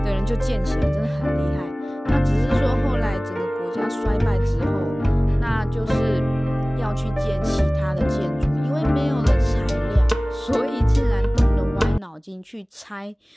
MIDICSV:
0, 0, Header, 1, 5, 480
1, 0, Start_track
1, 0, Key_signature, -2, "minor"
1, 0, Tempo, 845070
1, 1423, Time_signature, 4, 2, 24, 8
1, 6804, End_track
2, 0, Start_track
2, 0, Title_t, "Upright piano"
2, 0, Program_c, 0, 0
2, 0, Note_on_c, 0, 72, 97
2, 201, Note_off_c, 0, 72, 0
2, 227, Note_on_c, 0, 72, 69
2, 442, Note_off_c, 0, 72, 0
2, 467, Note_on_c, 0, 74, 77
2, 682, Note_off_c, 0, 74, 0
2, 709, Note_on_c, 0, 74, 67
2, 923, Note_off_c, 0, 74, 0
2, 1427, Note_on_c, 0, 72, 84
2, 1642, Note_off_c, 0, 72, 0
2, 1668, Note_on_c, 0, 74, 61
2, 1883, Note_off_c, 0, 74, 0
2, 1907, Note_on_c, 0, 70, 82
2, 2145, Note_off_c, 0, 70, 0
2, 2146, Note_on_c, 0, 69, 68
2, 2362, Note_off_c, 0, 69, 0
2, 2390, Note_on_c, 0, 70, 76
2, 2604, Note_off_c, 0, 70, 0
2, 2629, Note_on_c, 0, 70, 68
2, 2843, Note_off_c, 0, 70, 0
2, 3351, Note_on_c, 0, 72, 92
2, 4044, Note_off_c, 0, 72, 0
2, 4068, Note_on_c, 0, 74, 74
2, 4283, Note_off_c, 0, 74, 0
2, 4309, Note_on_c, 0, 74, 76
2, 4523, Note_off_c, 0, 74, 0
2, 4548, Note_on_c, 0, 72, 70
2, 4763, Note_off_c, 0, 72, 0
2, 5268, Note_on_c, 0, 72, 87
2, 5483, Note_off_c, 0, 72, 0
2, 5507, Note_on_c, 0, 74, 66
2, 5723, Note_off_c, 0, 74, 0
2, 5747, Note_on_c, 0, 70, 78
2, 5985, Note_off_c, 0, 70, 0
2, 5986, Note_on_c, 0, 69, 68
2, 6202, Note_off_c, 0, 69, 0
2, 6227, Note_on_c, 0, 70, 78
2, 6443, Note_off_c, 0, 70, 0
2, 6467, Note_on_c, 0, 70, 69
2, 6682, Note_off_c, 0, 70, 0
2, 6804, End_track
3, 0, Start_track
3, 0, Title_t, "Felt piano"
3, 0, Program_c, 1, 0
3, 0, Control_c, 1, 64, 127
3, 0, Note_on_c, 1, 60, 91
3, 0, Note_on_c, 1, 63, 90
3, 0, Note_on_c, 1, 67, 83
3, 0, Note_on_c, 1, 69, 104
3, 75, Note_off_c, 1, 60, 0
3, 81, Note_off_c, 1, 63, 0
3, 88, Note_off_c, 1, 67, 0
3, 95, Note_off_c, 1, 69, 0
3, 364, Note_on_c, 1, 60, 66
3, 378, Note_on_c, 1, 63, 63
3, 391, Note_on_c, 1, 67, 63
3, 404, Note_on_c, 1, 69, 76
3, 456, Note_off_c, 1, 60, 0
3, 463, Note_off_c, 1, 63, 0
3, 469, Note_off_c, 1, 67, 0
3, 471, Control_c, 1, 64, 0
3, 476, Note_off_c, 1, 69, 0
3, 576, Control_c, 1, 64, 127
3, 688, Note_on_c, 1, 60, 64
3, 701, Note_on_c, 1, 62, 64
3, 713, Note_on_c, 1, 65, 62
3, 727, Note_on_c, 1, 69, 74
3, 1036, Note_off_c, 1, 60, 0
3, 1043, Note_off_c, 1, 62, 0
3, 1049, Note_off_c, 1, 65, 0
3, 1056, Note_off_c, 1, 69, 0
3, 1166, Note_on_c, 1, 60, 81
3, 1179, Note_on_c, 1, 62, 80
3, 1192, Note_on_c, 1, 65, 83
3, 1205, Note_on_c, 1, 72, 93
3, 1357, Note_off_c, 1, 60, 0
3, 1364, Note_off_c, 1, 62, 0
3, 1370, Note_off_c, 1, 65, 0
3, 1377, Note_off_c, 1, 72, 0
3, 1415, Note_on_c, 1, 58, 93
3, 1428, Note_on_c, 1, 62, 80
3, 1431, Control_c, 1, 64, 0
3, 1442, Note_on_c, 1, 65, 94
3, 1455, Note_on_c, 1, 69, 99
3, 1538, Control_c, 1, 64, 127
3, 1897, Note_off_c, 1, 58, 0
3, 1903, Note_off_c, 1, 62, 0
3, 1910, Note_off_c, 1, 65, 0
3, 1917, Note_off_c, 1, 69, 0
3, 2126, Note_on_c, 1, 58, 69
3, 2141, Note_on_c, 1, 62, 66
3, 2153, Note_on_c, 1, 65, 65
3, 2167, Note_on_c, 1, 69, 83
3, 2374, Note_off_c, 1, 58, 0
3, 2382, Note_off_c, 1, 62, 0
3, 2388, Note_off_c, 1, 65, 0
3, 2391, Control_c, 1, 64, 0
3, 2395, Note_off_c, 1, 69, 0
3, 2485, Control_c, 1, 64, 127
3, 2607, Note_on_c, 1, 58, 67
3, 2620, Note_on_c, 1, 62, 68
3, 2634, Note_on_c, 1, 63, 64
3, 2645, Note_on_c, 1, 67, 70
3, 2830, Note_off_c, 1, 58, 0
3, 2839, Note_on_c, 1, 58, 71
3, 2852, Note_on_c, 1, 61, 62
3, 2861, Note_off_c, 1, 62, 0
3, 2865, Note_on_c, 1, 64, 60
3, 2868, Note_off_c, 1, 63, 0
3, 2870, Control_c, 1, 64, 0
3, 2874, Note_off_c, 1, 67, 0
3, 2879, Note_on_c, 1, 68, 70
3, 2982, Control_c, 1, 64, 127
3, 3263, Note_off_c, 1, 58, 0
3, 3269, Note_off_c, 1, 61, 0
3, 3276, Note_off_c, 1, 64, 0
3, 3283, Note_off_c, 1, 68, 0
3, 3335, Note_on_c, 1, 57, 88
3, 3349, Note_on_c, 1, 60, 86
3, 3350, Control_c, 1, 64, 0
3, 3363, Note_on_c, 1, 63, 84
3, 3376, Note_on_c, 1, 67, 94
3, 3435, Control_c, 1, 64, 127
3, 3918, Note_off_c, 1, 57, 0
3, 3925, Note_off_c, 1, 60, 0
3, 3931, Note_off_c, 1, 63, 0
3, 3938, Note_off_c, 1, 67, 0
3, 4212, Note_on_c, 1, 57, 77
3, 4225, Note_on_c, 1, 60, 65
3, 4238, Note_on_c, 1, 63, 69
3, 4251, Note_on_c, 1, 67, 81
3, 4300, Note_off_c, 1, 57, 0
3, 4306, Note_off_c, 1, 60, 0
3, 4310, Control_c, 1, 64, 0
3, 4313, Note_off_c, 1, 63, 0
3, 4320, Note_off_c, 1, 67, 0
3, 4393, Control_c, 1, 64, 127
3, 4533, Note_on_c, 1, 57, 61
3, 4547, Note_on_c, 1, 60, 56
3, 4559, Note_on_c, 1, 62, 61
3, 4573, Note_on_c, 1, 65, 72
3, 4879, Note_off_c, 1, 57, 0
3, 4886, Note_off_c, 1, 60, 0
3, 4892, Note_off_c, 1, 62, 0
3, 4899, Note_off_c, 1, 65, 0
3, 5007, Note_on_c, 1, 57, 87
3, 5020, Note_on_c, 1, 60, 77
3, 5033, Note_on_c, 1, 62, 79
3, 5047, Note_on_c, 1, 67, 87
3, 5198, Note_off_c, 1, 57, 0
3, 5204, Note_off_c, 1, 60, 0
3, 5211, Note_off_c, 1, 62, 0
3, 5218, Note_off_c, 1, 67, 0
3, 5248, Note_on_c, 1, 58, 96
3, 5261, Note_on_c, 1, 62, 83
3, 5271, Control_c, 1, 64, 0
3, 5275, Note_on_c, 1, 65, 88
3, 5287, Note_on_c, 1, 69, 105
3, 5363, Control_c, 1, 64, 127
3, 5733, Note_off_c, 1, 58, 0
3, 5740, Note_off_c, 1, 62, 0
3, 5747, Note_off_c, 1, 65, 0
3, 5753, Note_off_c, 1, 69, 0
3, 5952, Note_on_c, 1, 58, 76
3, 5966, Note_on_c, 1, 62, 67
3, 5978, Note_on_c, 1, 65, 72
3, 5991, Note_on_c, 1, 69, 87
3, 6208, Note_off_c, 1, 58, 0
3, 6214, Note_off_c, 1, 62, 0
3, 6221, Note_off_c, 1, 65, 0
3, 6227, Note_off_c, 1, 69, 0
3, 6230, Control_c, 1, 64, 0
3, 6328, Control_c, 1, 64, 127
3, 6442, Note_on_c, 1, 58, 71
3, 6455, Note_on_c, 1, 62, 60
3, 6469, Note_on_c, 1, 63, 71
3, 6482, Note_on_c, 1, 67, 83
3, 6677, Note_off_c, 1, 58, 0
3, 6685, Note_on_c, 1, 58, 71
3, 6699, Note_off_c, 1, 62, 0
3, 6699, Note_on_c, 1, 61, 58
3, 6706, Note_off_c, 1, 63, 0
3, 6709, Control_c, 1, 64, 0
3, 6711, Note_on_c, 1, 64, 68
3, 6713, Note_off_c, 1, 67, 0
3, 6724, Note_on_c, 1, 68, 75
3, 6804, Note_off_c, 1, 58, 0
3, 6804, Note_off_c, 1, 61, 0
3, 6804, Note_off_c, 1, 64, 0
3, 6804, Note_off_c, 1, 68, 0
3, 6804, End_track
4, 0, Start_track
4, 0, Title_t, "Upright bass"
4, 0, Program_c, 2, 32
4, 0, Note_on_c, 2, 29, 94
4, 441, Note_off_c, 2, 29, 0
4, 464, Note_on_c, 2, 38, 96
4, 867, Note_off_c, 2, 38, 0
4, 1184, Note_on_c, 2, 30, 94
4, 1385, Note_off_c, 2, 30, 0
4, 1425, Note_on_c, 2, 31, 96
4, 1757, Note_off_c, 2, 31, 0
4, 2302, Note_on_c, 2, 33, 77
4, 2372, Note_off_c, 2, 33, 0
4, 2385, Note_on_c, 2, 31, 100
4, 2586, Note_off_c, 2, 31, 0
4, 2626, Note_on_c, 2, 31, 84
4, 2827, Note_off_c, 2, 31, 0
4, 2866, Note_on_c, 2, 30, 91
4, 3067, Note_off_c, 2, 30, 0
4, 3105, Note_on_c, 2, 28, 88
4, 3306, Note_off_c, 2, 28, 0
4, 3348, Note_on_c, 2, 29, 89
4, 4283, Note_off_c, 2, 29, 0
4, 4307, Note_on_c, 2, 38, 96
4, 4507, Note_off_c, 2, 38, 0
4, 4547, Note_on_c, 2, 38, 81
4, 4747, Note_off_c, 2, 38, 0
4, 4786, Note_on_c, 2, 50, 94
4, 4986, Note_off_c, 2, 50, 0
4, 5025, Note_on_c, 2, 38, 86
4, 5226, Note_off_c, 2, 38, 0
4, 5263, Note_on_c, 2, 31, 98
4, 5595, Note_off_c, 2, 31, 0
4, 6139, Note_on_c, 2, 33, 77
4, 6224, Note_off_c, 2, 33, 0
4, 6224, Note_on_c, 2, 31, 97
4, 6426, Note_off_c, 2, 31, 0
4, 6467, Note_on_c, 2, 31, 87
4, 6667, Note_off_c, 2, 31, 0
4, 6704, Note_on_c, 2, 30, 90
4, 6804, Note_off_c, 2, 30, 0
4, 6804, End_track
5, 0, Start_track
5, 0, Title_t, "Drums"
5, 5260, Note_on_c, 9, 36, 108
5, 5263, Note_on_c, 9, 42, 79
5, 5317, Note_off_c, 9, 36, 0
5, 5320, Note_off_c, 9, 42, 0
5, 5502, Note_on_c, 9, 42, 59
5, 5559, Note_off_c, 9, 42, 0
5, 5655, Note_on_c, 9, 36, 89
5, 5711, Note_off_c, 9, 36, 0
5, 5734, Note_on_c, 9, 42, 89
5, 5745, Note_on_c, 9, 37, 108
5, 5791, Note_off_c, 9, 42, 0
5, 5802, Note_off_c, 9, 37, 0
5, 5982, Note_on_c, 9, 42, 48
5, 6039, Note_off_c, 9, 42, 0
5, 6137, Note_on_c, 9, 36, 82
5, 6194, Note_off_c, 9, 36, 0
5, 6219, Note_on_c, 9, 42, 58
5, 6276, Note_off_c, 9, 42, 0
5, 6386, Note_on_c, 9, 37, 36
5, 6443, Note_off_c, 9, 37, 0
5, 6464, Note_on_c, 9, 42, 66
5, 6465, Note_on_c, 9, 36, 94
5, 6521, Note_off_c, 9, 42, 0
5, 6522, Note_off_c, 9, 36, 0
5, 6708, Note_on_c, 9, 42, 71
5, 6711, Note_on_c, 9, 37, 115
5, 6765, Note_off_c, 9, 42, 0
5, 6768, Note_off_c, 9, 37, 0
5, 6804, End_track
0, 0, End_of_file